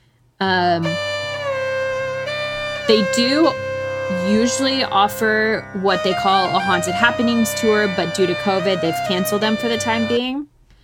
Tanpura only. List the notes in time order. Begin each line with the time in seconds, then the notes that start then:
0.45 G2
1.22 C3
1.99 C3
2.78 C2
3.56 G2
4.33 C3
5.10 C3
5.87 C2
6.65 G2
7.42 C3
8.19 C3
8.97 C2
9.75 G2